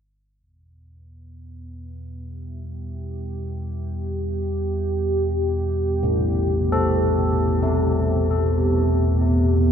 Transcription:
0.38 9.71 E2 medium
0.38 9.71 B2 medium
0.38 9.71 B3 medium
1.50 9.71 G4 medium
1.58 9.71 E5 medium
6.03 9.71 A2 soft
6.72 9.71 A4 medium
7.63 9.71 A3 medium

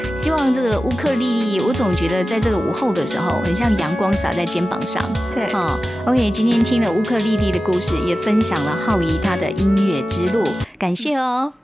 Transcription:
0.00 2.41 F#2 medium
0.00 2.40 F#3 medium
0.00 0.78 A3 medium
0.00 2.40 B3 medium
0.00 1.39 B3 medium
0.00 0.37 C#4 medium
0.00 5.11 C#4 medium
0.00 2.38 E4 medium
0.00 1.24 F#4 medium
0.00 0.71 G#4 medium
0.00 0.76 B4 loud
0.00 mid tom medium
0.04 shaker medium
0.23 kick medium
0.23 open hi-hat soft
0.23 shaker soft
0.38 1.05 C#4 medium
0.38 open hi-hat medium
0.38 shaker soft
0.72 5.87 G#4 medium
0.72 kick loud
0.72 shaker medium
0.91 mid tom medium
0.91 open hi-hat soft
0.91 shaker soft
1.00 1.07 A4 medium
1.06 1.74 C#4 medium
1.06 1.73 G#4 loud
1.06 snare medium
1.06 open hi-hat soft
1.06 shaker soft
1.25 open hi-hat soft
1.40 2.08 B3 medium
1.40 shaker medium
1.59 open hi-hat soft
1.74 3.10 C#4 medium
1.74 2.43 G#4 loud
1.74 mid tom medium
1.74 open hi-hat medium
1.74 shaker soft
1.93 kick loud
1.93 open hi-hat soft
2.08 5.49 B3 medium
2.08 shaker medium
2.27 open hi-hat soft
2.27 shaker soft
2.42 10.65 F#2 medium
2.42 5.14 F#2 medium
2.42 5.12 A3 medium
2.42 3.09 A4 medium
2.42 5.12 G#5 medium
2.42 kick loud
2.42 mid tom medium
2.42 open hi-hat medium
2.42 shaker soft
2.76 4.12 A3 medium
2.76 shaker medium
2.96 open hi-hat soft
2.96 shaker soft
3.10 3.78 C#4 medium
3.10 3.80 B4 loud
3.10 open hi-hat medium
3.10 shaker soft
3.30 mid tom medium
3.44 kick medium
3.44 shaker medium
3.64 kick loud
3.64 open hi-hat soft
3.64 shaker soft
3.78 4.46 C#4 medium
3.78 4.46 C#5 loud
3.78 snare medium
3.78 open hi-hat medium
3.78 shaker soft
4.12 4.80 A3 medium
4.12 kick loud
4.12 mid tom medium
4.12 shaker medium
4.32 open hi-hat soft
4.32 shaker soft
4.46 8.33 C#4 medium
4.46 5.11 A4 medium
4.46 open hi-hat medium
4.46 shaker soft
4.81 8.21 A3 medium
4.81 shaker medium
5.00 mid tom medium
5.00 open hi-hat soft
5.00 shaker soft
5.15 7.87 F#2 medium
5.15 7.85 D#3 medium
5.15 7.85 B3 medium
5.15 6.17 F#4 medium
5.15 7.85 G#4 medium
5.15 6.21 B4 loud
5.15 kick loud
5.15 open hi-hat medium
5.15 shaker soft
5.49 6.85 B3 medium
5.49 shaker medium
5.68 kick medium
5.68 open hi-hat soft
5.68 shaker soft
5.83 6.51 D#4 medium
5.83 mid tom medium
5.83 open hi-hat medium
5.83 shaker soft
6.17 7.88 F#4 medium
6.17 kick loud
6.17 shaker medium
6.37 open hi-hat soft
6.37 shaker soft
6.51 7.19 D#4 medium
6.51 7.15 G#4 loud
6.51 snare medium
6.51 open hi-hat medium
6.51 shaker soft
6.61 mid tom medium
6.85 7.53 B3 medium
6.85 shaker medium
7.05 open hi-hat soft
7.05 shaker soft
7.19 10.65 D#4 medium
7.19 7.90 G#4 loud
7.19 open hi-hat medium
7.19 shaker soft
7.39 kick loud
7.54 10.65 B3 medium
7.54 mid tom medium
7.54 shaker medium
7.73 open hi-hat soft
7.73 shaker soft
7.88 10.59 F#2 medium
7.88 10.65 E3 medium
7.88 10.58 A3 medium
7.88 10.58 F#4 medium
7.88 8.90 F#4 medium
7.88 8.58 A4 loud
7.88 kick loud
7.88 open hi-hat medium
7.88 shaker soft
8.22 9.58 A3 medium
8.22 shaker medium
8.41 mid tom medium
8.41 open hi-hat soft
8.41 shaker soft
8.56 9.24 C#4 medium
8.56 9.23 B4 loud
8.56 open hi-hat medium
8.56 shaker soft
8.90 10.65 F#4 medium
8.90 kick medium
8.90 shaker medium
9.09 kick loud
9.09 open hi-hat soft
9.09 shaker soft
9.24 9.92 C#4 medium
9.24 9.39 C#5 loud
9.24 snare medium
9.24 mid tom medium
9.24 open hi-hat medium
9.24 shaker soft
9.58 10.26 A3 medium
9.58 10.23 A4 loud
9.58 kick loud
9.58 shaker medium
9.77 open hi-hat soft
9.77 shaker soft
9.92 10.65 C#4 medium
9.92 shaker soft
10.11 mid tom medium
10.26 10.65 A3 medium
10.26 10.65 B4 loud
10.26 shaker medium
10.45 open hi-hat soft
10.45 shaker soft
10.60 10.65 F#2 medium
10.60 10.65 B3 medium
10.60 10.65 C#4 medium
10.60 10.65 G#4 medium
10.60 kick loud
10.60 open hi-hat medium
10.60 shaker soft

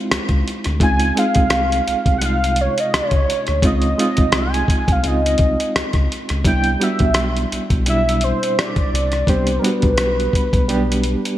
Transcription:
0.00 0.80 G#3 medium
0.00 0.80 C4 medium
0.00 0.81 D#4 medium
0.00 6.47 E4 medium
0.00 0.82 F4 medium
0.00 6.46 G4 medium
0.00 1.18 G#4 medium
0.00 0.47 C5 medium
0.12 0.19 C#2 soft
0.12 cross-stick loud
0.12 closed hi-hat medium
0.29 0.44 C#2 medium
0.29 kick medium
0.29 closed hi-hat soft
0.48 closed hi-hat medium
0.64 0.80 D2 medium
0.64 cross-stick soft
0.64 closed hi-hat soft
0.80 1.12 C#2 loud
0.80 1.10 G#3 medium
0.80 1.10 C4 medium
0.80 1.10 D#4 medium
0.80 1.11 F4 medium
0.80 1.20 G#5 loud
0.80 kick medium
0.80 closed hi-hat medium
1.00 closed hi-hat soft
1.15 2.04 G#3 medium
1.15 2.04 C4 medium
1.15 2.05 D#4 medium
1.15 2.05 G#4 medium
1.15 2.17 F5 loud
1.15 closed hi-hat medium
1.35 1.81 C2 medium
1.35 kick medium
1.35 closed hi-hat soft
1.50 cross-stick loud
1.50 closed hi-hat medium
1.72 closed hi-hat soft
1.88 1.95 C2 soft
1.88 closed hi-hat soft
2.06 2.69 C2 medium
2.06 kick medium
2.06 closed hi-hat soft
2.18 3.38 C3 medium
2.18 3.38 G#3 medium
2.18 2.27 F#5 medium
2.18 closed hi-hat medium
2.23 3.39 D#4 medium
2.23 3.39 F4 medium
2.23 2.62 F5 loud
2.44 closed hi-hat soft
2.56 closed hi-hat medium
2.61 2.81 C#5 medium
2.78 2.97 D#5 medium
2.78 closed hi-hat soft
2.94 3.01 C#2 soft
2.94 3.64 C#5 loud
2.94 cross-stick loud
2.94 closed hi-hat medium
3.11 3.26 C#2 medium
3.11 kick medium
3.11 closed hi-hat soft
3.30 closed hi-hat medium
3.47 3.62 D2 medium
3.47 cross-stick soft
3.47 closed hi-hat soft
3.62 3.94 C#2 loud
3.62 3.92 G#3 medium
3.62 3.93 C4 medium
3.62 3.93 D#4 medium
3.62 3.93 F4 medium
3.62 4.39 D#5 loud
3.62 kick medium
3.62 closed hi-hat medium
3.82 closed hi-hat soft
3.98 4.86 G#3 medium
3.98 4.87 C4 medium
3.98 4.87 D#4 medium
3.98 4.87 F4 medium
3.98 closed hi-hat medium
4.17 4.64 C2 medium
4.17 kick medium
4.17 closed hi-hat soft
4.32 cross-stick loud
4.32 closed hi-hat medium
4.37 4.93 G#5 loud
4.54 closed hi-hat soft
4.68 4.77 C2 soft
4.68 kick medium
4.68 closed hi-hat medium
4.88 5.02 C2 medium
4.88 5.09 F5 medium
4.88 kick medium
4.88 closed hi-hat soft
5.03 5.36 C#2 medium
5.03 6.20 G#3 medium
5.03 6.20 C4 medium
5.03 6.21 D#4 medium
5.03 6.21 F4 medium
5.03 closed hi-hat medium
5.07 6.12 D#5 medium
5.26 closed hi-hat soft
5.38 5.57 C2 medium
5.38 kick medium
5.38 closed hi-hat medium
5.60 closed hi-hat soft
5.76 5.83 C#2 soft
5.76 cross-stick loud
5.76 closed hi-hat medium
5.93 6.08 C#2 medium
5.93 kick medium
5.93 cross-stick soft
5.93 closed hi-hat soft
6.12 closed hi-hat medium
6.29 6.44 C#2 medium
6.29 cross-stick soft
6.29 closed hi-hat soft
6.45 6.76 C2 medium
6.45 6.74 G3 medium
6.45 6.75 B3 medium
6.45 6.75 D4 medium
6.45 6.75 E4 medium
6.45 6.85 G5 loud
6.45 kick medium
6.45 closed hi-hat medium
6.64 closed hi-hat soft
6.80 7.68 G3 medium
6.80 7.69 B3 medium
6.80 7.69 D4 medium
6.80 7.70 F#4 medium
6.80 7.52 E5 loud
6.80 closed hi-hat medium
6.99 7.46 B1 medium
6.99 kick medium
6.99 closed hi-hat soft
7.14 cross-stick loud
7.14 closed hi-hat medium
7.37 closed hi-hat soft
7.52 7.60 B1 soft
7.52 closed hi-hat soft
7.70 8.33 B1 medium
7.70 kick medium
7.70 closed hi-hat soft
7.86 9.03 B2 medium
7.86 9.03 G3 medium
7.86 9.04 D4 medium
7.86 9.04 E4 medium
7.86 8.25 E5 loud
7.86 closed hi-hat medium
8.09 closed hi-hat soft
8.21 8.61 C5 medium
8.21 closed hi-hat medium
8.43 closed hi-hat soft
8.59 9.31 D5 loud
8.59 cross-stick loud
8.59 closed hi-hat medium
8.76 kick medium
8.76 closed hi-hat soft
8.94 9.24 C2 medium
8.94 closed hi-hat medium
9.12 cross-stick soft
9.12 closed hi-hat soft
9.27 9.59 C2 loud
9.27 9.57 G3 medium
9.27 9.57 B3 medium
9.27 9.57 D4 medium
9.27 9.58 G4 medium
9.27 9.61 C5 medium
9.27 kick medium
9.27 closed hi-hat medium
9.47 closed hi-hat soft
9.59 10.51 G3 medium
9.59 10.51 B3 medium
9.59 9.67 A#4 medium
9.64 10.52 D4 medium
9.64 10.52 F#4 medium
9.64 11.37 B4 medium
9.64 closed hi-hat medium
9.82 10.28 B1 medium
9.82 kick medium
9.82 closed hi-hat soft
9.98 cross-stick loud
9.98 closed hi-hat medium
10.20 closed hi-hat soft
10.33 10.42 B1 soft
10.33 kick medium
10.33 closed hi-hat medium
10.53 11.16 B1 medium
10.53 kick medium
10.53 closed hi-hat soft
10.68 11.37 G3 medium
10.68 11.37 B3 medium
10.68 11.37 D4 medium
10.68 11.37 G4 medium
10.68 closed hi-hat medium
10.92 closed hi-hat soft
11.04 closed hi-hat medium
11.25 closed hi-hat soft

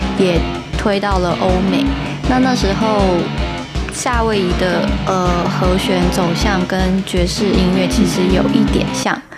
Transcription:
0.00 0.16 C3 medium
0.00 0.17 G3 medium
0.00 0.17 C4 medium
0.17 0.35 D3 medium
0.17 0.36 A3 medium
0.17 0.36 D4 loud
0.17 ride medium
0.36 0.54 F3 medium
0.36 0.55 C4 medium
0.36 0.55 F4 loud
0.36 kick loud
0.36 ride medium
0.54 ride medium
0.73 kick medium
0.73 snare loud
0.73 ride medium
0.93 ride medium
1.11 kick loud
1.11 ride loud
1.29 1.67 A#2 medium
1.29 1.67 F3 medium
1.29 1.68 A#3 medium
1.29 ride medium
1.49 kick loud
1.49 snare loud
1.49 ride loud
1.68 1.86 C#3 medium
1.68 1.87 G#3 medium
1.68 1.87 C#4 loud
1.68 ride medium
1.86 2.04 G2 medium
1.86 2.05 D3 medium
1.86 2.06 G3 medium
1.86 kick loud
1.86 ride medium
2.06 2.21 G2 medium
2.06 2.21 D3 medium
2.06 ride medium
2.24 2.42 F2 medium
2.24 2.43 C3 medium
2.24 2.44 F3 medium
2.24 kick loud
2.24 snare loud
2.24 ride medium
2.43 2.61 G2 medium
2.43 2.62 D3 medium
2.43 2.62 G3 loud
2.43 ride medium
2.62 2.80 G2 medium
2.62 2.81 D3 medium
2.62 2.81 G3 loud
2.62 kick loud
2.62 ride loud
2.81 3.18 C3 medium
2.81 3.18 G3 medium
2.81 3.19 C4 medium
2.81 ride medium
2.99 kick loud
2.99 snare loud
2.99 ride medium
3.18 3.37 D3 loud
3.18 3.37 A3 loud
3.18 3.38 D4 loud
3.18 ride medium
3.38 3.56 F3 loud
3.38 3.57 C4 loud
3.38 3.57 F4 loud
3.38 kick loud
3.38 ride medium
3.58 ride medium
3.75 kick loud
3.75 snare loud
3.75 ride medium
3.94 ride medium
4.13 kick loud
4.13 ride loud
4.32 4.70 A#2 medium
4.32 4.70 F3 loud
4.32 4.71 A#3 loud
4.32 ride medium
4.50 kick loud
4.50 snare loud
4.50 ride medium
4.69 4.88 C#3 medium
4.69 4.89 G#3 loud
4.69 4.90 C#4 loud
4.69 ride medium
4.88 5.07 G2 medium
4.88 5.07 D3 loud
4.88 5.08 G3 loud
4.88 kick loud
4.88 ride medium
5.07 5.23 G2 medium
5.07 5.24 D3 medium
5.07 ride medium
5.25 5.45 F2 medium
5.25 5.45 C3 medium
5.25 5.46 F3 medium
5.25 kick loud
5.25 snare loud
5.25 ride medium
5.45 5.63 G2 medium
5.45 5.64 D3 medium
5.45 5.65 G3 loud
5.45 ride medium
5.64 5.83 G2 medium
5.64 5.82 D3 medium
5.64 5.83 G3 loud
5.64 kick loud
5.64 ride medium
5.83 6.20 C3 medium
5.83 6.21 G3 medium
5.83 6.22 C4 loud
5.83 ride medium
6.02 kick loud
6.02 snare loud
6.02 ride medium
6.21 6.40 D3 medium
6.21 6.40 A3 loud
6.21 6.40 D4 medium
6.21 ride medium
6.41 6.59 F3 medium
6.41 6.60 C4 medium
6.41 6.60 F4 loud
6.41 kick loud
6.41 ride medium
6.61 ride medium
6.79 kick loud
6.79 snare loud
6.79 ride medium
6.98 ride medium
7.16 kick loud
7.16 ride loud
7.36 7.73 A#2 medium
7.36 7.73 F3 medium
7.36 7.74 A#3 medium
7.36 ride medium
7.54 kick loud
7.54 snare loud
7.54 ride medium
7.73 8.11 F2 medium
7.73 8.11 C3 loud
7.73 8.12 F3 loud
7.73 ride medium
7.92 kick loud
7.92 ride medium
8.11 8.67 C#3 medium
8.11 8.67 G#3 medium
8.11 8.69 C#4 medium
8.11 ride medium
8.30 kick loud
8.30 snare loud
8.30 ride medium
8.49 ride medium
8.66 8.85 G2 medium
8.66 8.86 D3 loud
8.66 8.86 G3 loud
8.66 kick loud
8.66 ride medium
8.87 9.03 C3 medium
8.87 9.03 G3 medium
8.87 9.03 C4 loud
8.87 ride medium

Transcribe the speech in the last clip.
也推到了欧美，那那时候。夏威夷的呃和弦走向跟爵士音乐其实有一点像